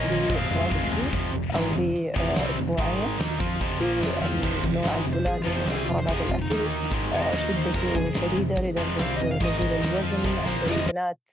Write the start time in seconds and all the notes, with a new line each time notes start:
Already playing: A#2 A#3 C#4 F4 C#5 D#5
0.07 A#1 F3 A#3 C#4 F4, high tom, tambourine
0.21 tambourine
0.27 F1 F2 C3 F3 G#3 A3 C4 C#4 F4 F#4 C#5, kick, mid tom, tambourine
0.35 F5
0.41 G#3 C4 F4 C5, mid tom, tambourine
0.48 F1 F3 G#3 C4 F4, mid tom
0.52 tambourine
0.61 mid tom
0.68 F1 F2 C3 F3 G#3 C4, kick, mid tom
0.72 F4, tambourine
0.83 floor tom, tambourine
0.91 F1 F3 G#3 C4 F4, floor tom
1.03 floor tom, tambourine
1.13 F1 F2 C3 F3, kick, closed hi-hat
1.33 F1 F2 C3
1.54 G#1 G#2 D#3 G#3, snare, closed hi-hat
1.75 F1 F2 C3
1.96 closed hi-hat
2.16 F1 F2 C3 F3, kick
2.35 C2 C3 G3 C4, snare, closed hi-hat
2.58 F1 F2 C3
2.78 G#1 G#2 D#3 G#3, kick, closed hi-hat
3.20 D#2 D#3 A#3 D#4, snare, closed hi-hat
3.39 F2 F3 C4 F4, kick
3.60 F1 F2 C3 F3, kick, closed hi-hat
3.79 A#1 A#2 F3 A#3
4.00 F1 F2 C3 F3, snare, closed hi-hat
4.20 F2 F3 C4 F4
4.24 snare
4.33 floor tom
4.43 F1 F2 C3 F3 G#3 C4 F4 C5, kick, crash
4.64 F1 F2 C3, kick, closed hi-hat
4.84 G#1 G#2 D#3 G#3, snare, closed hi-hat
5.04 F1 F2 C3, closed hi-hat
5.13 C5
5.25 G#4, kick, closed hi-hat
5.42 F4
5.46 F1 F2 C3 F3, closed hi-hat
5.56 C5
5.66 C2 C3 G3 C4 G#4, snare, closed hi-hat
5.85 F1 F2 C3 F4, closed hi-hat
5.98 C5
6.08 F1 F2 C3 F3 G#4, kick, closed hi-hat
6.26 F1 F2 F4, kick, closed hi-hat
6.30 C3
6.42 D#4
6.49 D#2 D#3 A#3 D#4 A#4, snare, closed hi-hat
6.70 closed hi-hat
6.82 snare
6.89 G#1 G#2 D#3 G#3 C4 F4 C5, kick, closed hi-hat
6.94 G#3
7.12 F1 F2 C3 F3 D#5, closed hi-hat
7.31 D#2 D#3 A#3 D#4 A#4, snare, closed hi-hat
7.54 C5, closed hi-hat
7.72 F1 F2 C3 F3 G#3 C4 G#4 A#4, kick, closed hi-hat
7.94 F1 F2 C3 G#4, kick, closed hi-hat
8.14 G#1 G#2 D#3 G#3, snare, closed hi-hat
8.36 F1 F2 C3, closed hi-hat
8.56 kick, closed hi-hat
8.77 F1 F2 C3 F3, closed hi-hat
8.98 C2 C3 G3 C4 F5, snare, closed hi-hat
9.16 F1 F2 C3 D#5, closed hi-hat
9.31 F5
9.40 G#1 G#2 D#3 G#3 D#4 G#4 D#5, kick, closed hi-hat
9.53 snare
9.59 D#5, kick, closed hi-hat
9.81 D#2 D#3 G#3 A#3 C4 D#4 F4 C5, snare, closed hi-hat
10.02 F2 F3 C4 F4, closed hi-hat
10.16 snare
10.24 F1 F2 C3 F3, kick, snare
10.44 A#1 A#2 F3 A#3 C5, snare
10.65 F1 F2 C3 F3 D#5, snare
10.76 snare
10.86 F2 F3 C4 F4, snare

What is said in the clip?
لثلاثة شهور أو لأسبوعين بالنوع الفلاني من اضطرابات الأكل. آه، شدته شديدة لدرجة نزول الوزن عند البنات